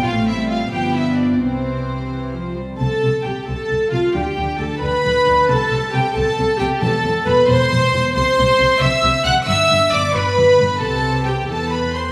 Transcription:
<<
  \new Staff \with { instrumentName = "Violin section" } { \time 6/8 \key c \major \tempo 4. = 89 f''8 e''8 f''8 g''8 e''8 d''8 | c''2~ c''8 r8 | a''4 g''8 a''4 f''8 | g''4 a''8 b''4. |
a''4 g''8 a''4 g''8 | a''4 b''8 c'''4. | \key c \lydian c'''4. e'''4 fis'''8 | e'''4 d'''8 b''4. |
a''4 g''8 a''8 b''8 c'''8 | }
  \new Staff \with { instrumentName = "Viola section" } { \time 6/8 \key c \major << { c'4. b4. | c'4. e8 f8 g8 | a'4 g'8 a'4 f'8 | g'4 a'8 b'4. |
a'4 g'8 a'4 g'8 | a'4 b'8 c''4. | \key c \lydian c''4. e''4 fis''8 | e''4 d''8 b'4. |
a'4 g'8 a'8 b'8 c''8 | } \\ { a8. g8. f4. | e4. r4. | r2. | r2. |
r2. | r2. | r2. | r2. |
r2. | } >> }
  \new Staff \with { instrumentName = "Violin section" } { \time 6/8 \key c \major f'8 e'8 f'8 g'8 e'8 d'8 | c'2~ c'8 r8 | a'4 g'8 a'4 f'8 | g'4 a'8 b'4. |
a'4 g'8 a'4 g'8 | a'4 b'8 c''4. | \key c \lydian c''4. e''4 fis''8 | e''4 d''8 b'4. |
a'4 g'8 a'8 b'8 c''8 | }
  \new Staff \with { instrumentName = "Cello section" } { \clef bass \time 6/8 \key c \major a,4. g,4. | c2~ c8 r8 | c8 c8 c8 c8 c8 c8 | d8 d8 d8 d8 d8 d8 |
c8 c8 c8 c8 c8 c8 | e,8 e,8 e,8 e,8 e,8 e,8 | \key c \lydian c8 c8 c8 c8 c8 c8 | g,8 g,8 g,8 g,8 g,8 g,8 |
c4. e4. | }
  \new Staff \with { instrumentName = "Double bass section" } { \clef bass \time 6/8 \key c \major a,,4. g,,4. | c,2~ c,8 r8 | c,8 c,8 c,8 c,8 c,8 c,8 | d,8 d,8 d,8 d,8 d,8 d,8 |
c,8 c,8 c,8 c,8 c,8 c,8 | e,,8 e,,8 e,,8 e,,8 e,,8 e,,8 | \key c \lydian c,8 c,8 c,8 c,8 c,8 c,8 | g,,8 g,,8 g,,8 g,,8 g,,8 g,,8 |
c,4. e,4. | }
>>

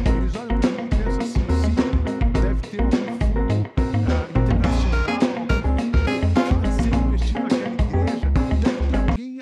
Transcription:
<<
  \new Staff \with { instrumentName = "Tenor saxophone" } { \time 4/4 \key bes \mixolydian \tempo 4 = 105 r1 | r1 | r8 bes'16 aes'16 r8 bes'16 r8 bes'16 aes'16 r16 f'8 r8 | r1 | }
  \new Staff \with { instrumentName = "Clean electric guitar" } { \time 4/4 \key bes \mixolydian <c' ges' bes'>16 r8 <c' ges' bes'>16 r8. <c' ges' bes'>16 r8 <c' ges' bes'>16 r16 <c' ges' bes'>16 r16 <c' ges' bes'>16 r16 | <c' ges' bes'>16 r8 <c' ges' bes'>16 r8. <c' ges' bes'>16 r8 <c' ges' bes'>16 r8. <c' ges' bes'>16 r16 | <c' d' aes'>16 r8 <c' d' aes'>16 r8. <c' d' aes'>16 r8 <c' d' aes'>16 r16 <c' d' aes'>16 r16 <c' d' aes'>16 r16 | <c' d' aes'>16 r8 <c' d' aes'>16 r8. <c' d' aes'>16 r8 <c' d' aes'>16 r8. <c' d' aes'>16 r16 | }
  \new Staff \with { instrumentName = "Clean electric guitar" } { \time 4/4 \key bes \mixolydian aes16 r8 bes16 r16 bes16 aes16 r16 bes16 r8 aes16 r8 aes16 bes16 | aes16 r8 bes16 r16 bes16 aes16 r16 aes16 r8 bes16 r8 c'16 bes16 | bes16 r8 bes16 r16 bes16 aes16 r16 bes16 r8 aes16 r8 aes16 bes16 | bes16 r8 bes16 r16 bes16 aes16 r16 bes16 r8 aes16 r8 aes16 bes16 | }
  \new Staff \with { instrumentName = "Analog synth bass" } { \clef bass \time 4/4 \key bes \mixolydian aes,,8 r16 aes,,16 r8 ges,,8 r16 ees,16 ees,8 ees,16 ees,16 r16 g,,16 | aes,,8 r16 bes,,16 r8 aes,,8 aes,16 r16 aes,16 aes,16 ees,16 r16 aes,,16 a,,16 | bes,,8. r8. des,16 des,16 r16 d,16 r16 f,16 r16 f,16 aes,,16 a,,16 | bes,,8. r8. f,16 f,16 r16 des,16 r16 d,16 r16 des,16 aes,,16 a,,16 | }
  \new DrumStaff \with { instrumentName = "Drums" } \drummode { \time 4/4 <hh bd>8 hh8 <hh sn>8 <hh bd sn>8 hh16 <bd sn>16 hho8 <hh sn>16 bd16 hh16 bd16 | <hh bd>8 hh8 <hh sn>8 <hh bd>8 hh8 <hho bd>8 sn8 toml16 tomfh16 | <cymc bd>8 hh8 <hh sn>8 <hh bd sn>8 hh16 <bd sn>16 hho8 <hh sn>16 bd16 hh16 <bd sn>16 | <hh bd>8 hh8 <hh sn>8 <hh bd>8 hh8 <hho bd>8 <hh sn>16 sn16 hh16 <bd sn>16 | }
>>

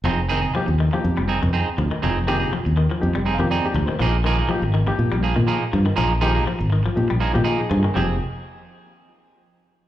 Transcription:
<<
  \new Staff \with { instrumentName = "Clean electric guitar" } { \time 4/4 \key f \dorian \tempo 4 = 122 <c' ees' aes'>16 r16 <c' ees' aes'>16 <ees' aes'>16 r4. <c' ees' aes'>16 r16 <c' ees' aes'>16 r8. | <c' ees' aes'>16 r16 <c' aes'>16 <ees' aes'>16 r4. <c' ees' aes'>16 r16 <c' ees' aes'>16 r8. | <f bes ees' aes'>16 r16 <f bes ees' aes'>16 <bes ees' aes'>16 r4. <f bes aes'>16 r16 <f bes ees' aes'>16 r8. | <f bes ees' aes'>16 r16 <f ees' aes'>16 <bes ees' aes'>16 r4. <f bes ees' aes'>16 r16 <f bes ees' aes'>16 r8. |
<c' aes'>8 r2. r8 | }
  \new Staff \with { instrumentName = "Reed electric piano" } { \time 4/4 \key f \dorian << { r1 | r2 \tuplet 3/2 { r8. aes''16 f''8 d''4 c''8 } | r1 | r2. ees''8 aes''8 |
r1 | } \\ { r4 <f bes ees' g'>16 r8 <f bes ees' g'>8. r4. | r8 <f bes ees' g'>8 r4 <f bes ees' g'>16 r8 <f bes ees' g'>16 r16 <f bes ees' g'>8 r16 | r4 <f bes ees' g'>16 r8 <f bes ees' g'>8. r4. | r8 <f bes ees' g'>8 r4 <f bes ees' g'>16 r8 <f bes ees' g'>16 r16 <f bes ees' aes'>8 r16 |
<f bes ees' g'>8 r2. r8 | } >> }
  \new Staff \with { instrumentName = "Clean electric guitar" } { \clef bass \time 4/4 \key f \dorian f8 ees8 f8 ees16 f8 g8 ees8 r16 f16 ees16 | f8 ees8 f8 ees16 f8 g8 ees8 r16 f16 ees16 | f8 ees8 f8 ees16 f8 g8 ees8 r16 f16 ees16 | f8 ees8 f8 ees16 f8 g8 ees8 r16 f16 ees16 |
f8 r2. r8 | }
  \new Staff \with { instrumentName = "Fingered electric bass" } { \clef bass \time 4/4 \key f \dorian f,,4 r16 ees,8 r16 f,16 f,,8 f,8 r16 d,16 r16 | f,,4 r16 ees,8 r16 f,16 f,,8 f,8 r16 d,16 r16 | bes,,4 r16 aes,,8 r16 bes,16 bes,,8 bes,8 r16 g,16 r16 | bes,,4 r16 aes,,8 r16 bes,16 bes,,8 bes,8 r16 g,16 r16 |
f,,8 r2. r8 | }
>>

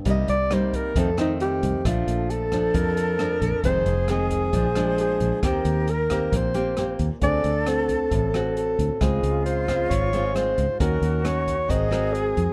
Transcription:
<<
  \new Staff \with { instrumentName = "Alto saxophone" } { \time 4/4 \key bes \major \tempo 4 = 134 ees''8 d''8 c''8 bes'8 a'8 ees'8 g'4 | f'4 a'4 bes'2 | c''4 aes'2 aes'4 | g'4 bes'4 c''4. r8 |
d''4 a'2 a'4 | aes'4 c''4 des''4 c''4 | bes'4 des''4 ees''4 aes'4 | }
  \new Staff \with { instrumentName = "Flute" } { \time 4/4 \key bes \major r1 | a'1 | aes'2 c''2 | bes'2.~ bes'8 r8 |
a'2.~ a'8 r8 | f'1 | ges'2 aes'2 | }
  \new Staff \with { instrumentName = "Nylon-string guitar" } { \time 4/4 \key bes \major << { <g bes ees'>8 r8 <g bes ees'>4 <ees a c'>8 <ees a c'>4. | <f a d'>4. <f d'>4. <f d'>4 | <ees aes c'>8 r8 <ees aes c'>4 <f aes d'>8 <f aes d'>4. | <bes c' g'>4 r8 <bes c' g'>4 <bes c' g'>8 <bes c' g'>8 r8 |
<c' fis' gis'>8 r8 <c' fis'>4. <c' fis'>4. | <aes c' f'>4. <aes c' f'>4 <aes c' f'>8 <aes c' f'>8 r8 | <des' ges' bes'>4 <des' ges' bes'>8 r8 <c' ges' bes'>8 <c' ges' bes'>4. | } \\ { c2 f,2 | bes,2 f,2 | f,2 bes,2 | ees2 bes,2 |
d2 a,2 | des2 aes,2 | ees2 aes2 | } >> }
  \new Staff \with { instrumentName = "Fingered electric bass" } { \clef bass \time 4/4 \key bes \major c,8 c,4. f,4. c,16 r16 | bes,,8 bes,,4. f,4. bes,,16 r16 | f,,8 f,,4. bes,,4. bes,,16 r16 | ees,8 ees,4. bes,,4. ees,16 r16 |
d,8 d,4. a,,4. d,16 r16 | des,8 des,4. aes,,4. des,16 r16 | ees,8 ees,4. aes,,4. f,16 r16 | }
  \new DrumStaff \with { instrumentName = "Drums" } \drummode { \time 4/4 <hh bd>8 hh8 <hh ss>8 <hh bd>8 <hh bd>8 <hh ss>8 hh8 <hh bd>8 | <hh bd ss>8 hh8 hh8 <hh bd ss>8 <hh bd>8 hh8 <hh ss>8 <hh bd>8 | <hh bd>8 hh8 <hh ss>8 <hh bd>8 <hh bd>8 <hh ss>8 hh8 <hh bd>8 | <hh bd ss>8 hh8 hh8 <hh bd ss>8 <hh bd>8 hh8 <hh ss>8 <hh bd>8 |
<hh bd>8 hh8 <hh ss>8 <hh bd>8 <hh bd>8 <hh ss>8 hh8 <hh bd>8 | <hh bd ss>8 hh8 hh8 <hh bd ss>8 <hh bd>8 hh8 <hh ss>8 <hh bd>8 | <hh bd>8 hh8 <hh ss>8 <hh bd>8 <hh bd>8 <hh ss>8 hh8 <hh bd>8 | }
>>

